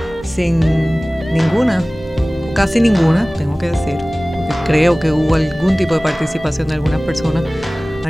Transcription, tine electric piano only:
Already playing: F3 A3 C4 D4 G4
0.60 E3 A#3 C4 D4 G4
2.16 F3 A3 C4 E4 G4
3.72 F3 A3 C4 D4 G4
6.84 E3 A#3 C4 D4 G4

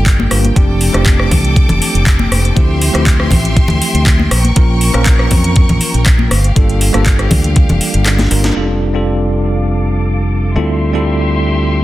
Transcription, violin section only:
Already playing: G4 G5
0.56 A4 D6
2.57 G4 E5 C6
4.31 A#4 C#6
6.31 G4 F5
8.56 A4 F5 D6
10.55 G4 E5 C6

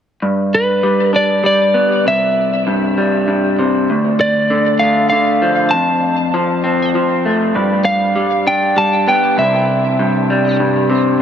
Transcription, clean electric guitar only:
0.22 G2
0.83 G3
1.13 D4
1.44 G3
1.74 B3
2.05 C2
2.67 G2
2.97 G3
3.28 G2
3.59 C3
3.90 D2
4.50 D3
4.81 A3
5.12 D3
5.42 F3
5.73 F2
6.34 F3
6.64 C4
6.95 F3
7.25 A3
7.55 G2
8.16 G3
8.47 D4
8.76 G3
9.08 B3
9.38 C2
9.99 G2
10.30 G3
10.60 G2
10.90 C3

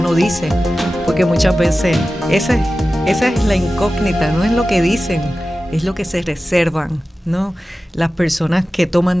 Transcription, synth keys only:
Already playing: C4 F4 G#4 C5
0.65 C4 F4 G#4 C5
0.93 C4 F4 G#4 C5
1.08 A#3 D#4 G4 A#4
1.79 A#3 D#4 G4 A#4
2.22 A#3 D#4 G4 A#4
2.93 A#3 D#4 G4 A#4
3.22 A#3 D#4 G4 A#4
3.34 C4 F4 G#4

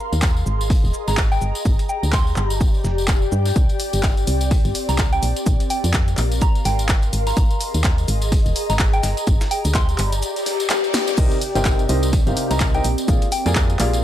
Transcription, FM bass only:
0.12 D#2
0.46 G#1
0.84 D#1
1.08 G#1
1.42 G1
1.65 G1
2.03 D2
2.37 G1
2.84 F1
3.32 G2
3.56 C2
3.94 G1
4.27 C2
4.65 G1
4.89 C2
5.23 A#1
5.46 A#1
5.84 F2
6.18 A#1
6.65 G#1
7.13 G#1
7.37 G#1
7.74 D#2
8.08 G#1
8.46 D#1
8.70 G#1
9.03 G1
9.27 G1
9.65 D2
9.99 G1
11.18 C2
11.55 G1
11.89 C2
12.27 G1
12.51 C2
12.84 A#1
13.08 A#1
13.46 F2
13.80 A#1

